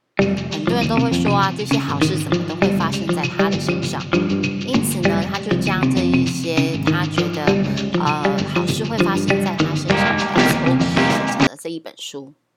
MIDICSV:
0, 0, Header, 1, 8, 480
1, 0, Start_track
1, 0, Key_signature, -4, "minor"
1, 0, Tempo, 605449
1, 163, Time_signature, 4, 2, 24, 8
1, 9093, End_track
2, 0, Start_track
2, 0, Title_t, "Clean electric guitar"
2, 0, Program_c, 0, 27
2, 7856, Note_on_c, 0, 56, 72
2, 7858, Note_on_c, 0, 58, 76
2, 7862, Note_on_c, 0, 63, 81
2, 7865, Note_on_c, 0, 67, 86
2, 8002, Note_off_c, 0, 56, 0
2, 8003, Note_off_c, 0, 58, 0
2, 8005, Note_off_c, 0, 63, 0
2, 8007, Note_off_c, 0, 67, 0
2, 8224, Note_on_c, 0, 67, 49
2, 8227, Note_on_c, 0, 63, 40
2, 8229, Note_on_c, 0, 58, 38
2, 8318, Note_off_c, 0, 58, 0
2, 8319, Note_off_c, 0, 63, 0
2, 8320, Note_off_c, 0, 67, 0
2, 8697, Note_on_c, 0, 63, 60
2, 8699, Note_on_c, 0, 67, 62
2, 8703, Note_on_c, 0, 58, 58
2, 8705, Note_on_c, 0, 56, 51
2, 8830, Note_off_c, 0, 63, 0
2, 8831, Note_off_c, 0, 67, 0
2, 8833, Note_off_c, 0, 58, 0
2, 8834, Note_off_c, 0, 56, 0
2, 9049, Note_on_c, 0, 56, 50
2, 9057, Note_on_c, 0, 58, 55
2, 9057, Note_on_c, 0, 67, 62
2, 9058, Note_on_c, 0, 63, 57
2, 9093, Note_off_c, 0, 56, 0
2, 9093, Note_off_c, 0, 58, 0
2, 9093, Note_off_c, 0, 63, 0
2, 9093, Note_off_c, 0, 67, 0
2, 9093, End_track
3, 0, Start_track
3, 0, Title_t, "Clean electric guitar"
3, 0, Program_c, 1, 27
3, 151, Note_on_c, 1, 55, 73
3, 293, Note_off_c, 1, 55, 0
3, 534, Note_on_c, 1, 53, 56
3, 673, Note_off_c, 1, 53, 0
3, 771, Note_on_c, 1, 48, 61
3, 911, Note_off_c, 1, 48, 0
3, 1003, Note_on_c, 1, 48, 54
3, 1145, Note_off_c, 1, 48, 0
3, 1356, Note_on_c, 1, 49, 57
3, 1497, Note_off_c, 1, 49, 0
3, 1598, Note_on_c, 1, 51, 70
3, 1739, Note_off_c, 1, 51, 0
3, 1840, Note_on_c, 1, 53, 60
3, 1980, Note_off_c, 1, 53, 0
3, 2078, Note_on_c, 1, 55, 79
3, 2219, Note_off_c, 1, 55, 0
3, 2452, Note_on_c, 1, 53, 53
3, 2592, Note_off_c, 1, 53, 0
3, 2691, Note_on_c, 1, 55, 62
3, 2831, Note_off_c, 1, 55, 0
3, 2921, Note_on_c, 1, 53, 53
3, 3065, Note_off_c, 1, 53, 0
3, 3275, Note_on_c, 1, 53, 65
3, 3417, Note_off_c, 1, 53, 0
3, 3761, Note_on_c, 1, 46, 64
3, 3901, Note_off_c, 1, 46, 0
3, 4006, Note_on_c, 1, 55, 77
3, 4145, Note_off_c, 1, 55, 0
3, 4368, Note_on_c, 1, 53, 63
3, 4510, Note_off_c, 1, 53, 0
3, 4620, Note_on_c, 1, 48, 63
3, 4758, Note_off_c, 1, 48, 0
3, 4864, Note_on_c, 1, 48, 53
3, 5001, Note_off_c, 1, 48, 0
3, 5212, Note_on_c, 1, 49, 65
3, 5349, Note_off_c, 1, 49, 0
3, 5449, Note_on_c, 1, 51, 73
3, 5587, Note_off_c, 1, 51, 0
3, 5691, Note_on_c, 1, 53, 61
3, 5829, Note_off_c, 1, 53, 0
3, 5926, Note_on_c, 1, 55, 82
3, 6065, Note_off_c, 1, 55, 0
3, 6298, Note_on_c, 1, 53, 58
3, 6437, Note_off_c, 1, 53, 0
3, 6540, Note_on_c, 1, 55, 60
3, 6678, Note_off_c, 1, 55, 0
3, 6788, Note_on_c, 1, 53, 55
3, 6923, Note_off_c, 1, 53, 0
3, 7138, Note_on_c, 1, 53, 61
3, 7273, Note_off_c, 1, 53, 0
3, 7376, Note_on_c, 1, 55, 69
3, 7512, Note_off_c, 1, 55, 0
3, 7610, Note_on_c, 1, 51, 66
3, 7747, Note_off_c, 1, 51, 0
3, 7846, Note_on_c, 1, 55, 75
3, 7985, Note_off_c, 1, 55, 0
3, 8210, Note_on_c, 1, 53, 62
3, 8350, Note_off_c, 1, 53, 0
3, 8454, Note_on_c, 1, 48, 64
3, 8593, Note_off_c, 1, 48, 0
3, 8693, Note_on_c, 1, 48, 52
3, 8831, Note_off_c, 1, 48, 0
3, 9043, Note_on_c, 1, 49, 60
3, 9093, Note_off_c, 1, 49, 0
3, 9093, End_track
4, 0, Start_track
4, 0, Title_t, "Fingered electric bass"
4, 0, Program_c, 2, 33
4, 155, Note_on_c, 2, 29, 81
4, 381, Note_off_c, 2, 29, 0
4, 534, Note_on_c, 2, 36, 67
4, 635, Note_off_c, 2, 36, 0
4, 647, Note_on_c, 2, 39, 75
4, 766, Note_off_c, 2, 39, 0
4, 883, Note_on_c, 2, 41, 75
4, 1106, Note_off_c, 2, 41, 0
4, 1493, Note_on_c, 2, 32, 69
4, 2052, Note_off_c, 2, 32, 0
4, 2082, Note_on_c, 2, 31, 87
4, 2204, Note_off_c, 2, 31, 0
4, 2209, Note_on_c, 2, 37, 79
4, 2434, Note_off_c, 2, 37, 0
4, 2803, Note_on_c, 2, 31, 78
4, 2924, Note_off_c, 2, 31, 0
4, 3037, Note_on_c, 2, 31, 81
4, 3162, Note_off_c, 2, 31, 0
4, 3278, Note_on_c, 2, 43, 70
4, 3402, Note_off_c, 2, 43, 0
4, 3411, Note_on_c, 2, 43, 65
4, 3636, Note_off_c, 2, 43, 0
4, 3764, Note_on_c, 2, 31, 79
4, 3987, Note_off_c, 2, 31, 0
4, 4009, Note_on_c, 2, 29, 85
4, 4230, Note_off_c, 2, 29, 0
4, 4374, Note_on_c, 2, 36, 82
4, 4476, Note_off_c, 2, 36, 0
4, 4488, Note_on_c, 2, 39, 75
4, 4608, Note_off_c, 2, 39, 0
4, 4724, Note_on_c, 2, 41, 77
4, 4947, Note_off_c, 2, 41, 0
4, 5343, Note_on_c, 2, 32, 79
4, 5897, Note_off_c, 2, 32, 0
4, 5929, Note_on_c, 2, 31, 91
4, 6048, Note_off_c, 2, 31, 0
4, 6065, Note_on_c, 2, 37, 86
4, 6283, Note_off_c, 2, 37, 0
4, 6655, Note_on_c, 2, 31, 77
4, 6771, Note_off_c, 2, 31, 0
4, 6883, Note_on_c, 2, 31, 94
4, 7005, Note_off_c, 2, 31, 0
4, 7119, Note_on_c, 2, 43, 70
4, 7242, Note_off_c, 2, 43, 0
4, 7253, Note_on_c, 2, 43, 66
4, 7476, Note_off_c, 2, 43, 0
4, 7609, Note_on_c, 2, 31, 84
4, 7829, Note_off_c, 2, 31, 0
4, 7855, Note_on_c, 2, 29, 83
4, 8072, Note_off_c, 2, 29, 0
4, 8212, Note_on_c, 2, 36, 71
4, 8315, Note_off_c, 2, 36, 0
4, 8328, Note_on_c, 2, 39, 78
4, 8447, Note_off_c, 2, 39, 0
4, 8563, Note_on_c, 2, 41, 79
4, 8785, Note_off_c, 2, 41, 0
4, 9093, End_track
5, 0, Start_track
5, 0, Title_t, "Muted clean electric guitar strokes"
5, 8095, Note_on_c, 9, 29, 31
5, 8174, Note_off_c, 9, 29, 0
5, 8323, Note_on_c, 9, 29, 37
5, 8402, Note_off_c, 9, 29, 0
5, 8453, Note_on_c, 9, 29, 40
5, 8532, Note_off_c, 9, 29, 0
5, 8572, Note_on_c, 9, 29, 38
5, 8651, Note_off_c, 9, 29, 0
5, 8949, Note_on_c, 9, 29, 44
5, 9028, Note_off_c, 9, 29, 0
5, 9093, End_track
6, 0, Start_track
6, 0, Title_t, "Muted fingered electric bass strokes"
6, 777, Note_on_c, 9, 29, 32
6, 856, Note_off_c, 9, 29, 0
6, 4621, Note_on_c, 9, 29, 35
6, 4700, Note_off_c, 9, 29, 0
6, 8455, Note_on_c, 9, 29, 31
6, 8534, Note_off_c, 9, 29, 0
6, 9093, End_track
7, 0, Start_track
7, 0, Title_t, "Shekere"
7, 168, Note_on_c, 9, 82, 62
7, 248, Note_off_c, 9, 82, 0
7, 295, Note_on_c, 9, 82, 25
7, 375, Note_off_c, 9, 82, 0
7, 412, Note_on_c, 9, 82, 54
7, 491, Note_off_c, 9, 82, 0
7, 548, Note_on_c, 9, 82, 22
7, 627, Note_off_c, 9, 82, 0
7, 656, Note_on_c, 9, 82, 74
7, 736, Note_off_c, 9, 82, 0
7, 788, Note_on_c, 9, 82, 24
7, 868, Note_off_c, 9, 82, 0
7, 892, Note_on_c, 9, 82, 47
7, 971, Note_off_c, 9, 82, 0
7, 1029, Note_on_c, 9, 82, 23
7, 1108, Note_off_c, 9, 82, 0
7, 1127, Note_on_c, 9, 82, 71
7, 1206, Note_off_c, 9, 82, 0
7, 1259, Note_on_c, 9, 82, 24
7, 1339, Note_off_c, 9, 82, 0
7, 1369, Note_on_c, 9, 82, 61
7, 1448, Note_off_c, 9, 82, 0
7, 1493, Note_on_c, 9, 82, 25
7, 1572, Note_off_c, 9, 82, 0
7, 1601, Note_on_c, 9, 82, 82
7, 1681, Note_off_c, 9, 82, 0
7, 1740, Note_on_c, 9, 82, 22
7, 1819, Note_off_c, 9, 82, 0
7, 1849, Note_on_c, 9, 82, 51
7, 1928, Note_off_c, 9, 82, 0
7, 1979, Note_on_c, 9, 82, 23
7, 2058, Note_off_c, 9, 82, 0
7, 2085, Note_on_c, 9, 82, 70
7, 2165, Note_off_c, 9, 82, 0
7, 2221, Note_on_c, 9, 82, 22
7, 2300, Note_off_c, 9, 82, 0
7, 2322, Note_on_c, 9, 82, 57
7, 2402, Note_off_c, 9, 82, 0
7, 2457, Note_on_c, 9, 82, 21
7, 2536, Note_off_c, 9, 82, 0
7, 2567, Note_on_c, 9, 82, 74
7, 2646, Note_off_c, 9, 82, 0
7, 2690, Note_on_c, 9, 82, 27
7, 2770, Note_off_c, 9, 82, 0
7, 2790, Note_on_c, 9, 82, 52
7, 2869, Note_off_c, 9, 82, 0
7, 2931, Note_on_c, 9, 82, 22
7, 3010, Note_off_c, 9, 82, 0
7, 3035, Note_on_c, 9, 82, 69
7, 3114, Note_off_c, 9, 82, 0
7, 3172, Note_on_c, 9, 82, 23
7, 3251, Note_off_c, 9, 82, 0
7, 3280, Note_on_c, 9, 82, 53
7, 3359, Note_off_c, 9, 82, 0
7, 3405, Note_on_c, 9, 82, 25
7, 3485, Note_off_c, 9, 82, 0
7, 3516, Note_on_c, 9, 82, 78
7, 3595, Note_off_c, 9, 82, 0
7, 3655, Note_on_c, 9, 82, 25
7, 3734, Note_off_c, 9, 82, 0
7, 3756, Note_on_c, 9, 82, 57
7, 3836, Note_off_c, 9, 82, 0
7, 3891, Note_on_c, 9, 82, 23
7, 3971, Note_off_c, 9, 82, 0
7, 3991, Note_on_c, 9, 82, 69
7, 4071, Note_off_c, 9, 82, 0
7, 4133, Note_on_c, 9, 82, 23
7, 4212, Note_off_c, 9, 82, 0
7, 4234, Note_on_c, 9, 82, 54
7, 4314, Note_off_c, 9, 82, 0
7, 4367, Note_on_c, 9, 82, 21
7, 4446, Note_off_c, 9, 82, 0
7, 4483, Note_on_c, 9, 82, 72
7, 4562, Note_off_c, 9, 82, 0
7, 4617, Note_on_c, 9, 82, 25
7, 4696, Note_off_c, 9, 82, 0
7, 4729, Note_on_c, 9, 82, 55
7, 4809, Note_off_c, 9, 82, 0
7, 4859, Note_on_c, 9, 82, 23
7, 4938, Note_off_c, 9, 82, 0
7, 4966, Note_on_c, 9, 82, 80
7, 5045, Note_off_c, 9, 82, 0
7, 5097, Note_on_c, 9, 82, 23
7, 5176, Note_off_c, 9, 82, 0
7, 5207, Note_on_c, 9, 82, 59
7, 5286, Note_off_c, 9, 82, 0
7, 5337, Note_on_c, 9, 82, 26
7, 5417, Note_off_c, 9, 82, 0
7, 5447, Note_on_c, 9, 82, 75
7, 5526, Note_off_c, 9, 82, 0
7, 5578, Note_on_c, 9, 82, 24
7, 5658, Note_off_c, 9, 82, 0
7, 5690, Note_on_c, 9, 82, 56
7, 5769, Note_off_c, 9, 82, 0
7, 5815, Note_on_c, 9, 82, 25
7, 5895, Note_off_c, 9, 82, 0
7, 5926, Note_on_c, 9, 82, 73
7, 6005, Note_off_c, 9, 82, 0
7, 6055, Note_on_c, 9, 82, 25
7, 6134, Note_off_c, 9, 82, 0
7, 6159, Note_on_c, 9, 82, 58
7, 6239, Note_off_c, 9, 82, 0
7, 6291, Note_on_c, 9, 82, 23
7, 6370, Note_off_c, 9, 82, 0
7, 6393, Note_on_c, 9, 82, 74
7, 6472, Note_off_c, 9, 82, 0
7, 6529, Note_on_c, 9, 82, 26
7, 6609, Note_off_c, 9, 82, 0
7, 6643, Note_on_c, 9, 82, 62
7, 6722, Note_off_c, 9, 82, 0
7, 6782, Note_on_c, 9, 82, 23
7, 6861, Note_off_c, 9, 82, 0
7, 6884, Note_on_c, 9, 82, 82
7, 6963, Note_off_c, 9, 82, 0
7, 7012, Note_on_c, 9, 82, 25
7, 7091, Note_off_c, 9, 82, 0
7, 7119, Note_on_c, 9, 82, 62
7, 7198, Note_off_c, 9, 82, 0
7, 7253, Note_on_c, 9, 82, 27
7, 7332, Note_off_c, 9, 82, 0
7, 7355, Note_on_c, 9, 82, 81
7, 7434, Note_off_c, 9, 82, 0
7, 7498, Note_on_c, 9, 82, 23
7, 7578, Note_off_c, 9, 82, 0
7, 7602, Note_on_c, 9, 82, 59
7, 7681, Note_off_c, 9, 82, 0
7, 7730, Note_on_c, 9, 82, 26
7, 7809, Note_off_c, 9, 82, 0
7, 7836, Note_on_c, 9, 82, 69
7, 7915, Note_off_c, 9, 82, 0
7, 7972, Note_on_c, 9, 82, 24
7, 8051, Note_off_c, 9, 82, 0
7, 8074, Note_on_c, 9, 82, 55
7, 8154, Note_off_c, 9, 82, 0
7, 8212, Note_on_c, 9, 82, 24
7, 8291, Note_off_c, 9, 82, 0
7, 8312, Note_on_c, 9, 82, 78
7, 8392, Note_off_c, 9, 82, 0
7, 8453, Note_on_c, 9, 82, 26
7, 8533, Note_off_c, 9, 82, 0
7, 8563, Note_on_c, 9, 82, 59
7, 8642, Note_off_c, 9, 82, 0
7, 8699, Note_on_c, 9, 82, 23
7, 8778, Note_off_c, 9, 82, 0
7, 8797, Note_on_c, 9, 82, 79
7, 8876, Note_off_c, 9, 82, 0
7, 8934, Note_on_c, 9, 82, 27
7, 9013, Note_off_c, 9, 82, 0
7, 9043, Note_on_c, 9, 82, 63
7, 9093, Note_off_c, 9, 82, 0
7, 9093, End_track
8, 0, Start_track
8, 0, Title_t, "Drums"
8, 173, Note_on_c, 9, 75, 47
8, 252, Note_off_c, 9, 75, 0
8, 646, Note_on_c, 9, 75, 54
8, 725, Note_off_c, 9, 75, 0
8, 1015, Note_on_c, 9, 75, 54
8, 1095, Note_off_c, 9, 75, 0
8, 1363, Note_on_c, 9, 75, 48
8, 1442, Note_off_c, 9, 75, 0
8, 1600, Note_on_c, 9, 75, 51
8, 1679, Note_off_c, 9, 75, 0
8, 2086, Note_on_c, 9, 75, 50
8, 2165, Note_off_c, 9, 75, 0
8, 2565, Note_on_c, 9, 75, 58
8, 2644, Note_off_c, 9, 75, 0
8, 2930, Note_on_c, 9, 75, 56
8, 3009, Note_off_c, 9, 75, 0
8, 3280, Note_on_c, 9, 75, 56
8, 3359, Note_off_c, 9, 75, 0
8, 3519, Note_on_c, 9, 75, 58
8, 3598, Note_off_c, 9, 75, 0
8, 4005, Note_on_c, 9, 75, 51
8, 4084, Note_off_c, 9, 75, 0
8, 4496, Note_on_c, 9, 75, 62
8, 4575, Note_off_c, 9, 75, 0
8, 4869, Note_on_c, 9, 75, 56
8, 4948, Note_off_c, 9, 75, 0
8, 5214, Note_on_c, 9, 75, 56
8, 5293, Note_off_c, 9, 75, 0
8, 5449, Note_on_c, 9, 75, 55
8, 5528, Note_off_c, 9, 75, 0
8, 5938, Note_on_c, 9, 75, 57
8, 6017, Note_off_c, 9, 75, 0
8, 6416, Note_on_c, 9, 75, 55
8, 6496, Note_off_c, 9, 75, 0
8, 6783, Note_on_c, 9, 75, 57
8, 6862, Note_off_c, 9, 75, 0
8, 7133, Note_on_c, 9, 75, 58
8, 7213, Note_off_c, 9, 75, 0
8, 7373, Note_on_c, 9, 75, 60
8, 7452, Note_off_c, 9, 75, 0
8, 7851, Note_on_c, 9, 75, 51
8, 7854, Note_on_c, 9, 42, 60
8, 7855, Note_on_c, 9, 36, 80
8, 7930, Note_off_c, 9, 75, 0
8, 7933, Note_off_c, 9, 42, 0
8, 7934, Note_off_c, 9, 36, 0
8, 8090, Note_on_c, 9, 42, 43
8, 8169, Note_off_c, 9, 42, 0
8, 8229, Note_on_c, 9, 38, 65
8, 8308, Note_off_c, 9, 38, 0
8, 8327, Note_on_c, 9, 75, 52
8, 8332, Note_on_c, 9, 36, 55
8, 8337, Note_on_c, 9, 42, 63
8, 8406, Note_off_c, 9, 75, 0
8, 8411, Note_off_c, 9, 36, 0
8, 8417, Note_off_c, 9, 42, 0
8, 8558, Note_on_c, 9, 63, 78
8, 8573, Note_on_c, 9, 46, 56
8, 8637, Note_off_c, 9, 63, 0
8, 8652, Note_off_c, 9, 46, 0
8, 8698, Note_on_c, 9, 36, 63
8, 8702, Note_on_c, 9, 38, 67
8, 8702, Note_on_c, 9, 75, 56
8, 8777, Note_off_c, 9, 36, 0
8, 8781, Note_off_c, 9, 38, 0
8, 8782, Note_off_c, 9, 75, 0
8, 8800, Note_on_c, 9, 63, 83
8, 8807, Note_on_c, 9, 42, 56
8, 8879, Note_off_c, 9, 63, 0
8, 8886, Note_off_c, 9, 42, 0
8, 9036, Note_on_c, 9, 63, 86
8, 9051, Note_on_c, 9, 42, 46
8, 9055, Note_on_c, 9, 75, 63
8, 9058, Note_on_c, 9, 38, 64
8, 9093, Note_off_c, 9, 38, 0
8, 9093, Note_off_c, 9, 42, 0
8, 9093, Note_off_c, 9, 63, 0
8, 9093, Note_off_c, 9, 75, 0
8, 9093, End_track
0, 0, End_of_file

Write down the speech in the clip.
很多人都会说啊，这些好事怎么都会发生在他的身上。因此呢，他就将这一些他觉得 呃好事会发生在他身上的 SOP 写成了这一本书。